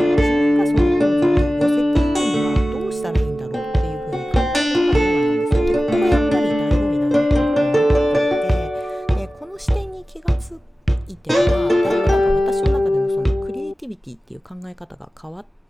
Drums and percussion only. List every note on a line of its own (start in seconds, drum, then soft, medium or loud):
0.18 kick medium
0.77 kick medium
1.37 kick medium
1.96 kick medium
2.56 kick medium
3.16 kick medium
3.75 kick medium
4.34 kick medium
4.93 kick medium
5.52 kick medium
6.12 kick medium
6.71 kick medium
7.31 kick medium
7.90 kick medium
8.49 kick medium
9.09 kick medium
9.68 kick medium
10.28 kick medium
10.88 kick medium
11.47 kick medium
12.07 kick medium
12.66 kick medium
13.25 kick medium